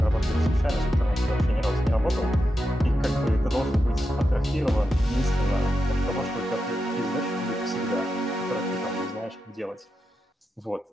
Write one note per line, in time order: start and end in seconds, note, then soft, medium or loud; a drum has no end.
0.11 0.32 D#1 medium
0.11 0.31 F#3 medium
0.11 0.31 A#3 medium
0.11 0.31 D#4 medium
0.11 0.31 F#4 medium
0.11 0.31 G#4 medium
0.23 open hi-hat loud
0.34 0.67 D#2 medium
0.34 0.61 F#3 medium
0.34 0.61 A#3 medium
0.34 0.61 D#4 medium
0.34 0.61 F#4 medium
0.34 0.61 G#4 loud
0.46 kick loud
0.69 0.91 D#1 loud
0.69 0.86 F#3 medium
0.69 0.86 A#3 medium
0.69 0.86 D#4 medium
0.69 0.86 F#4 medium
0.69 0.86 A#4 loud
0.69 open hi-hat medium
0.93 1.26 B1 loud
0.93 1.25 D#4 medium
0.93 kick loud
1.16 open hi-hat loud
1.28 1.61 B1 medium
1.28 1.60 F#3 medium
1.28 1.60 B3 medium
1.28 1.60 D#4 medium
1.28 1.60 F#4 medium
1.28 1.60 B4 loud
1.40 kick loud
1.63 1.96 B1 medium
1.63 1.80 F#3 medium
1.63 1.80 B3 medium
1.63 1.80 D#4 medium
1.63 1.80 F#4 medium
1.63 1.80 G#4 medium
1.63 open hi-hat loud
1.87 kick loud
1.98 2.19 B1 medium
1.98 2.19 F#3 medium
1.98 2.19 B3 medium
1.98 2.19 D#4 medium
1.98 2.19 F#4 medium
1.98 2.19 G#4 medium
2.10 open hi-hat loud
2.22 2.55 B1 medium
2.22 2.48 F#3 medium
2.22 2.48 B3 medium
2.22 2.48 D#4 medium
2.22 2.48 F#4 medium
2.22 2.48 G#4 loud
2.34 kick loud
2.57 2.78 B1 medium
2.57 2.74 F#3 medium
2.57 2.74 B3 medium
2.57 2.74 D#4 medium
2.57 2.74 F#4 medium
2.57 2.74 B4 loud
2.57 open hi-hat medium
2.80 3.13 C#2 loud
2.80 3.13 G#3 medium
2.80 3.13 C#4 medium
2.80 3.13 F4 medium
2.80 3.13 G#4 medium
2.80 3.13 C#5 medium
2.80 kick loud
3.04 open hi-hat loud
3.16 3.48 C#2 medium
3.16 3.48 G#3 medium
3.16 3.48 C#4 medium
3.16 3.48 F4 medium
3.16 3.48 G#4 medium
3.16 3.48 C#5 medium
3.27 kick loud
3.51 3.84 C#2 medium
3.51 3.67 G#3 medium
3.51 3.67 C#4 medium
3.51 3.67 F4 medium
3.51 3.67 G#4 medium
3.51 3.67 B4 medium
3.51 open hi-hat medium
3.74 kick loud
3.86 4.07 C#2 medium
3.86 4.07 G#3 medium
3.86 4.07 C#4 medium
3.86 4.07 F4 medium
3.86 4.07 G#4 medium
3.86 4.07 B4 medium
3.98 open hi-hat loud
4.09 4.30 C#2 medium
4.09 4.29 G#3 medium
4.09 4.29 C#4 medium
4.09 4.29 F4 medium
4.09 4.29 G#4 medium
4.09 4.29 B4 medium
4.21 kick loud
4.33 4.66 C#2 medium
4.33 4.49 G#3 medium
4.33 4.49 C#4 medium
4.33 4.49 F4 medium
4.33 4.49 G#4 medium
4.33 4.49 B4 medium
4.44 open hi-hat medium
4.68 4.81 F#1 medium
4.68 4.81 F#3 medium
4.68 4.81 A#3 medium
4.68 4.81 C#4 medium
4.68 4.81 F#4 medium
4.68 4.81 A#4 medium
4.68 kick loud
4.68 snare medium
4.91 6.05 F#1 loud
4.91 9.04 F#3 medium
4.91 9.04 A#3 medium
4.91 9.04 C#4 medium
4.91 9.04 F#4 medium
4.91 9.04 A#4 medium
4.91 kick loud
4.91 crash medium